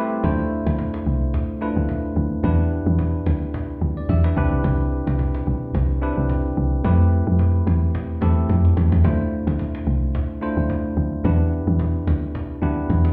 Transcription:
Already playing: tine electric piano G3 A3 C4 E4 G4 B4 C5 C6
0.23 log drum bass D2, tine electric piano A3 D4 E4 F4 C5, cajon bass
0.38 cajon slap
0.51 cajon slap
0.67 log drum bass D2, cajon slap
0.79 cajon bass
0.94 cajon slap
1.06 log drum bass C2, cajon slap
1.21 cajon slap
1.34 log drum bass D2, cajon bass
1.49 cajon slap
1.61 tine electric piano A3 D4 E4 F4 B4, cajon slap
1.76 log drum bass D2, cajon slap
1.89 cajon bass
2.04 cajon slap
2.16 log drum bass D2, cajon slap
2.32 cajon slap
2.43 log drum bass E2, tine electric piano B3 D4 E4 G4 B4, cajon bass
2.58 cajon slap
2.71 cajon slap
2.86 log drum bass E2, cajon slap
2.99 cajon bass
3.14 cajon slap
3.26 log drum bass D2, cajon slap
3.41 cajon slap
3.54 cajon bass
3.69 cajon slap
3.81 log drum bass D2, cajon slap
3.97 tine electric piano D5, cajon slap
4.09 log drum bass E2, tine electric piano G4 E5, cajon bass
4.24 tine electric piano D4 B4, cajon slap
4.36 log drum bass C2, tine electric piano C4 D4 E4 G4 B4, cajon slap
4.52 log drum bass C2, cajon slap
4.64 log drum bass C2, cajon bass
4.79 cajon slap
4.92 cajon slap
5.07 log drum bass C2, cajon slap
5.19 cajon bass
5.35 cajon slap
5.47 log drum bass B1, cajon slap
5.62 cajon slap
5.75 log drum bass C2, cajon bass
5.89 cajon slap
6.02 tine electric piano C4 D4 E4 G4 B4, cajon slap
6.17 log drum bass C2, cajon slap
6.29 cajon bass
6.45 cajon slap
6.57 log drum bass C2, cajon slap
6.72 cajon slap
6.84 log drum bass F2, tine electric piano G3 C4 E4 G4 B4, cajon bass
6.91 tine electric piano A3
6.99 cajon slap
7.12 cajon slap
7.27 log drum bass F2, cajon slap
7.39 cajon bass
7.55 cajon slap
7.67 log drum bass E2, cajon slap
7.82 cajon slap
7.95 cajon bass
8.10 cajon slap
8.21 log drum bass E2, tine electric piano A3 C4 E4 G4 A4, cajon slap
8.37 cajon slap
8.49 log drum bass F2, cajon bass, cajon slap
8.65 cajon slap
8.77 log drum bass E2, cajon slap
8.92 log drum bass E2, cajon slap
9.04 log drum bass D2, tine electric piano A3 D4 E4 F4 C5, cajon bass
9.19 cajon slap
9.32 cajon slap
9.47 log drum bass D2, cajon slap
9.59 cajon bass
9.75 cajon slap
9.87 log drum bass C2, cajon slap
10.02 cajon slap
10.15 log drum bass D2, cajon bass
10.30 cajon slap
10.41 tine electric piano A3 D4 E4 F4 C5, cajon slap
10.57 log drum bass D2, cajon slap
10.70 cajon bass
10.85 cajon slap
10.97 log drum bass D2, cajon slap
11.13 cajon slap
11.24 log drum bass E2, tine electric piano B3 D4 E4 G4 B4, cajon bass
11.52 cajon slap
11.67 log drum bass E2, cajon slap
11.79 cajon bass
11.95 cajon slap
12.07 log drum bass D2, cajon slap
12.23 cajon slap
12.35 cajon bass
12.50 cajon slap
12.62 log drum bass D2, tine electric piano B3 D4 E4 G4 B4
12.78 cajon slap
12.90 log drum bass E2, cajon bass
13.05 cajon slap

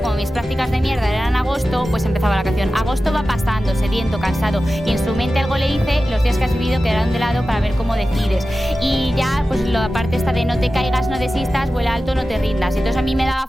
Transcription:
Already playing: nylon-string guitar C4 E4 G4
0.02 upright bass D2, nylon-string guitar D3, kick, snare
0.22 snare
0.42 nylon-string guitar C4 E4 G4, cross-stick, snare
0.62 upright bass A1, kick, snare
0.83 upright bass A1, nylon-string guitar A3 C4 E4 G4, kick, snare
1.02 upright bass A1, nylon-string guitar G#3 D#4 G4, cross-stick, snare
1.23 upright bass F2, snare
1.43 vibraphone C5, kick, snare
1.64 upright bass E2, nylon-string guitar E3 G3 D4 F#4, vibraphone A4, kick, cross-stick, snare
1.84 snare
2.05 vibraphone B4, snare
2.24 upright bass B1, kick, snare
2.44 upright bass B1, nylon-string guitar B2 G3 D4 F#4, kick, cross-stick, snare
2.64 upright bass B1, nylon-string guitar G#3 D4 F4, snare
2.85 upright bass E2, snare
3.05 nylon-string guitar G3 C4 D4, kick, cross-stick, snare
3.25 upright bass A1, nylon-string guitar A2, string section C5 A5 B5 D6, kick, snare
3.45 snare
3.65 nylon-string guitar G3 C4 D4, cross-stick, snare
3.86 upright bass E2, kick, snare
4.06 upright bass E2, nylon-string guitar E3, kick, snare
4.25 upright bass E2, nylon-string guitar G3 C4 D4, cross-stick, snare
4.46 snare
4.67 vibraphone D5, kick, snare
4.87 upright bass D2, nylon-string guitar D3 G3 C4 E4, vibraphone B4, string section D5 D6 E6, kick, cross-stick, snare
5.08 snare
5.28 vibraphone C5, snare
5.48 upright bass A1, kick, snare
5.68 upright bass A1, nylon-string guitar A2 G3 C4 E4, kick, cross-stick, snare
5.89 upright bass A1, snare
6.09 snare
6.29 nylon-string guitar G3 D4 F#4, kick, cross-stick, snare
6.49 upright bass E2, nylon-string guitar E3, string section D5 F#5, kick, snare
6.70 snare
6.90 nylon-string guitar G3 D4 F#4, cross-stick, snare
7.10 upright bass B1, kick, snare
7.30 upright bass B1, nylon-string guitar B2, kick, snare
7.50 upright bass B1, nylon-string guitar G#3 C4 D4, cross-stick, snare
7.70 upright bass A#1, string section C5 G#5 A#5 D6, snare
7.91 vibraphone F5, kick, snare
8.11 upright bass A1, nylon-string guitar A2 G3 D4 E4, string section A4 E5 G5, vibraphone D5, kick, cross-stick, snare
8.32 snare
8.52 vibraphone E5, snare
8.72 upright bass F#1, kick, snare
8.91 upright bass E1, nylon-string guitar E3 A3 D4 G4, string section F#5, kick, cross-stick, snare
9.11 upright bass B1, nylon-string guitar A3 D4 G4, snare
9.32 upright bass F#1, snare
9.52 upright bass E1, nylon-string guitar G3 D4 F#4, kick, cross-stick, snare
9.72 upright bass E1, nylon-string guitar E3, kick, snare
9.93 snare
10.13 nylon-string guitar G3 D4 F#4, vibraphone E5, cross-stick, snare
10.33 upright bass B1, kick, snare
10.53 upright bass B1, nylon-string guitar B2 G3 D4 F#4, kick, snare
10.74 upright bass B1, nylon-string guitar G3 D4 F#4, vibraphone F#5, cross-stick, snare
10.94 snare
11.14 kick, snare
11.34 upright bass E1, nylon-string guitar E3 C4 D4 G4, kick, cross-stick, snare
11.55 snare
11.75 vibraphone C5, snare
11.95 upright bass E2, kick, snare
12.15 upright bass E2, nylon-string guitar E3 C4 D4 G4, kick, cross-stick, snare
12.35 upright bass E2, nylon-string guitar C4 D4 G4, vibraphone D5, snare
12.56 snare
12.76 nylon-string guitar C4 E4 G4, kick, cross-stick, snare
12.95 upright bass D2, nylon-string guitar D3, kick, snare
13.17 snare

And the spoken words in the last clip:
como mis prácticas de mierda eran en agosto, pues empezaba la canción. Agosto va pasando, sediento, cansado y en su mente algo le dice, los días que has vivido quedaron de lado para ver cómo decides. Y ya pues la parte esta de no te caigas, no desistas, vuela alto, no te rindas. Y entonces a mí me daba